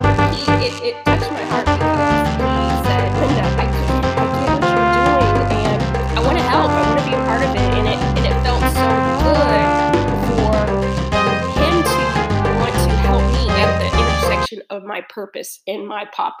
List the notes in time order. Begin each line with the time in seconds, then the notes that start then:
0.03 G1 B3 D4 G4, cowbell, high conga, high timbale, long guiro
0.18 G1 B3 D4 G4, cowbell, high conga, high timbale, long guiro
0.47 G1 B3 D4 G4, cowbell, high conga, high timbale, long guiro
1.06 G1 B3 D4 G4, cowbell, high conga, high timbale, long guiro
1.22 cowbell, high conga, low agogo, long guiro
1.36 D#3 D#4 G4, cowbell, high conga, low agogo
1.51 B3, cowbell, high conga, low timbale, short guiro
1.66 F2 C3 C4 D4 C5, cowbell, high conga, low agogo, short guiro
1.81 D#4, cowbell, high conga, low conga, low agogo, long guiro
1.96 F3 D4 F4 G#4, high conga, low conga
2.10 D2, cowbell, high conga, low timbale, low agogo, short guiro
2.25 C3 C4 C5, cowbell, high conga, low agogo, short guiro
2.39 C3 C4 C5, cowbell, high conga, long guiro
2.55 F3 F4 G#4, high conga
2.69 cowbell, high conga, low timbale, low agogo, short guiro
2.84 G1 B2 B3 B4, cowbell, high conga, short guiro
2.99 cowbell, high conga, low agogo, long guiro
3.14 D3 D4 F4, high conga, low agogo
3.28 C2 D3 D4 F4, cowbell, high conga, low timbale, low agogo, short guiro
3.43 C3 C4 C5, cowbell, high conga, short guiro
3.58 cowbell, high conga, low agogo, long guiro
3.73 D#3 D#4 G4, cowbell, high conga, low agogo
3.88 C4, cowbell, high conga, low timbale, short guiro
4.03 F2 C3 C4 C5, cowbell, high conga, low agogo, short guiro
4.17 C4, cowbell, high conga, low conga, low agogo, long guiro
4.32 F3 F4 G#4, high conga, low conga
4.47 D2 D#4, cowbell, high conga, low timbale, low agogo, short guiro
4.61 C3 C4 F4 C5, cowbell, high conga, low agogo, short guiro
4.76 C3 C4 C5, cowbell, high conga, long guiro
4.91 F3 F4 G#4, high conga
5.06 cowbell, high bongo, high conga, high timbale, low agogo, short guiro
5.20 G1 B2 B3 B4, cowbell, high conga, high timbale, short guiro
5.35 cowbell, low bongo, high conga, high timbale, low agogo, long guiro
5.50 D3 D4 F4, low bongo, high conga, low timbale, low agogo
5.65 C2 D3 D4 F4, cowbell, low bongo, high conga, low timbale, low agogo, short guiro
5.80 C3 C4 C5, cowbell, low bongo, high conga, low timbale, short guiro
5.94 cowbell, high conga, low agogo, long guiro
6.09 D#3 D#4 G4, cowbell, high conga, low agogo
6.24 B3, cowbell, high conga, low timbale, short guiro
6.38 F2 C3 C4 C5, cowbell, high conga, low agogo, short guiro
6.53 D#4, cowbell, high conga, low conga, low agogo, long guiro
6.67 F3 D4 F4 G#4, high conga, low conga
6.83 D2, cowbell, high conga, low timbale, low agogo, short guiro
6.98 C3 C4 C5, cowbell, high conga, low agogo, short guiro
7.11 C3 C4 C5, cowbell, high conga, long guiro
7.27 F3 F4 G#4, high conga
7.42 cowbell, high conga, low timbale, low agogo, short guiro
7.56 G1 B2 B3 B4, cowbell, high conga, short guiro
7.72 cowbell, high conga, low agogo, long guiro
7.86 B1 D3 D4 F4, high conga, low agogo
8.01 C2 D3 D4 F4, cowbell, high conga, low timbale, low agogo, short guiro
8.16 C3 C4 C5, cowbell, high conga, short guiro
8.31 cowbell, high conga, low agogo, long guiro
8.46 D#3 D#4 G4, cowbell, high conga, low agogo
8.60 C4, cowbell, high conga, low timbale, short guiro
8.75 F2 C3 C4 C5, cowbell, high conga, low agogo, short guiro
8.90 cowbell, high conga, low conga, low agogo, long guiro
9.05 F3 F4 G#4, high conga, low conga
9.19 D2 D#4, cowbell, high conga, low timbale, low agogo, short guiro
9.34 C3 C4 D4 C5, cowbell, high conga, low agogo, short guiro
9.49 C3 C4 C5, cowbell, high conga, long guiro
9.60 high conga
9.64 F3 F4 G#4
9.79 cowbell, low timbale, low agogo, short guiro
9.89 high conga
9.93 G1 B2 B3 B4, cowbell, high bongo, short guiro
10.08 cowbell, low bongo, low conga, low agogo, long guiro
10.23 D3 D4 F4, low bongo, high timbale, low agogo
10.28 low conga
10.38 C2 D3 D4 F4, cowbell, low bongo, high timbale, low agogo, short guiro
10.48 low conga
10.52 C3 C4 C5, cowbell, low bongo, low timbale, short guiro
10.58 low conga
10.67 G3, cowbell, high conga, low agogo, long guiro
10.82 C4 C5 C6, cowbell, high conga, low agogo
10.97 cowbell, high conga, low timbale, short guiro
11.12 F2 G3 G#3 G#4 C5 D#5 G#5, cowbell, high conga, low agogo, short guiro
11.26 cowbell, high conga, low conga, low agogo, long guiro
11.41 C4 C5 C6, high conga
11.56 D2 F3 G#3 G#4 D5 G#5, cowbell, high conga, low timbale, low agogo, short guiro
11.71 cowbell, high conga, low agogo, short guiro
11.85 C3 F3 C4 G#4 C5, cowbell, high conga, long guiro
12.01 high conga
12.15 G#3 F4 G#4 G#5, cowbell, high conga, low timbale, low agogo, short guiro
12.30 G1 G#3 D4 G4, cowbell, high conga, short guiro
12.45 D3 D4 D5, cowbell, high conga, low agogo, long guiro
12.60 B1 B2 B3 B4, high conga, low agogo
12.74 C2 F3, cowbell, high conga, low timbale, low agogo, short guiro
12.89 G3 G4 G5, cowbell, high conga, short guiro
13.04 G3, cowbell, high conga, low agogo, long guiro
13.19 C4 C5 C6, cowbell, high conga, low agogo
13.34 cowbell, high conga, low timbale, short guiro
13.48 F2 G3 G#3 G#4 C5 D#5 G#5, cowbell, high conga, low agogo, short guiro
13.63 cowbell, high conga, low conga, low agogo, long guiro
13.78 C4 C5 C6, high conga
13.93 D2 F3 G#3 G#4 D5 G#5, cowbell, high conga, low timbale, low agogo, short guiro
14.08 cowbell, high conga, low agogo, short guiro
14.22 C3 F3 C4 G#4 C5, cowbell, high conga, long guiro
14.38 high conga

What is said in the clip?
he it, it touched my heart because he said, Minda, I get it. I get what you're doing and I want to help. I want to be a part of it. And it and it felt so good for him to want to help me at the intersection of my purpose and my pop